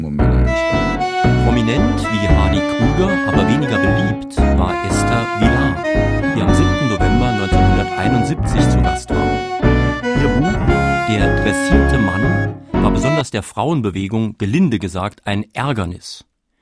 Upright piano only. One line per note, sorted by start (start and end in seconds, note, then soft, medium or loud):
0.19 0.41 B1 medium
0.19 0.41 B2 medium
0.19 0.41 D3 medium
0.19 0.41 A3 soft
0.19 0.41 B3 soft
0.19 0.41 F#4 medium
0.73 0.95 F#1 soft
0.73 0.95 F#2 soft
0.73 0.94 D3 soft
0.73 0.94 A3 soft
0.73 0.95 B3 soft
0.73 0.95 F#4 soft
1.24 1.46 B1 medium
1.24 1.46 B2 medium
1.24 1.46 D3 medium
1.24 1.46 A3 medium
1.24 1.47 B3 medium
1.24 1.46 F#4 medium
1.76 1.99 F#1 soft
1.76 1.99 F#2 soft
1.76 1.99 D3 soft
1.76 1.99 A3 soft
1.76 1.99 B3 soft
1.76 1.99 F#4 soft
2.29 2.51 D2 medium
2.29 2.51 D3 medium
2.29 2.51 A3 soft
2.29 2.52 C#4 soft
2.29 2.52 F#4 medium
2.81 3.04 A1 soft
2.81 3.04 A2 soft
2.81 3.04 D3 soft
2.81 3.04 A3 soft
2.81 3.04 C#4 soft
2.81 3.04 F#4 soft
3.32 3.56 D2 medium
3.32 3.56 D3 medium
3.32 3.56 A3 medium
3.32 3.56 C#4 medium
3.32 3.56 F#4 medium
3.86 4.08 A1 soft
3.86 4.08 A2 soft
3.86 4.08 D3 soft
3.86 4.08 A3 soft
3.86 4.09 C#4 soft
3.86 4.08 F#4 soft
4.37 4.60 C#2 medium
4.37 4.60 C#3 medium
4.37 4.60 G#3 medium
4.37 4.60 B3 medium
4.37 4.60 F4 medium
4.89 5.12 G#1 medium
4.89 5.12 G#2 soft
4.89 5.12 C#3 soft
4.89 5.12 G#3 soft
4.89 5.12 B3 soft
4.89 5.13 F4 soft
5.41 5.65 C#2 medium
5.41 5.64 C#3 medium
5.41 5.65 G#3 medium
5.41 5.65 B3 medium
5.41 5.65 F4 medium
5.94 6.17 G#1 soft
5.94 6.17 G#2 soft
5.94 6.17 C#3 soft
5.94 6.17 G#3 soft
5.94 6.17 B3 soft
5.94 6.17 F4 soft
6.28 6.34 D#2 soft
6.35 6.41 E2 medium
6.41 6.47 F2 medium
6.48 6.70 F#2 medium
6.48 6.70 D3 medium
6.48 6.70 F#3 medium
6.48 6.70 B3 soft
6.48 6.70 F#4 medium
7.00 7.22 F#2 soft
7.00 7.22 D3 soft
7.00 7.22 F#3 soft
7.00 7.22 B3 soft
7.00 7.22 F#4 soft
7.52 7.74 F#2 medium
7.52 7.74 E3 medium
7.52 7.74 F#3 medium
7.52 7.74 A#3 medium
7.52 7.75 C#4 medium
7.52 7.75 F#4 medium
8.04 8.27 C#2 soft
8.04 8.27 C#3 soft
8.04 8.26 E3 soft
8.04 8.27 A#3 soft
8.04 8.27 C#4 soft
8.04 8.27 F#4 soft
8.38 8.44 G#1 soft
8.44 8.51 A1 soft
8.50 8.57 A#1 medium
8.57 8.80 B1 medium
8.57 8.80 B2 medium
8.57 8.79 D3 medium
8.57 8.79 A3 soft
8.57 8.80 B3 soft
8.57 8.80 F#4 medium
9.10 9.32 F#1 soft
9.10 9.32 F#2 medium
9.10 9.32 D3 soft
9.10 9.32 A3 soft
9.10 9.32 B3 soft
9.10 9.32 F#4 soft
9.62 9.85 B1 medium
9.62 9.85 B2 medium
9.62 9.84 D3 medium
9.62 9.85 A3 medium
9.62 9.85 B3 medium
9.62 9.85 F#4 medium
10.15 10.37 F#1 soft
10.15 10.37 F#2 soft
10.15 10.37 D3 soft
10.15 10.37 A3 soft
10.15 10.37 B3 soft
10.15 10.38 F#4 soft
10.47 10.54 A#1 soft
10.54 10.61 B1 medium
10.60 10.67 C2 medium
10.68 10.89 C#2 medium
10.68 10.89 C#3 medium
10.68 10.90 F3 soft
10.68 10.89 G#3 soft
10.68 10.89 F4 medium
11.20 11.41 G#1 medium
11.20 11.41 G#2 soft
11.20 11.41 C#3 soft
11.20 11.41 F3 soft
11.20 11.41 G#3 soft
11.20 11.42 F4 soft
11.72 11.93 C#2 medium
11.72 11.93 C#3 medium
11.72 11.93 F3 medium
11.72 11.93 G#3 medium
11.72 11.93 F4 medium
12.22 12.44 G#1 soft
12.22 12.44 G#2 soft
12.22 12.44 C#3 soft
12.22 12.44 F3 soft
12.22 12.45 G#3 soft
12.22 12.45 F4 soft
12.74 12.96 F#2 medium
12.74 12.96 C#3 medium
12.74 12.96 F#3 medium
12.74 12.96 A#3 soft
12.74 12.96 E4 medium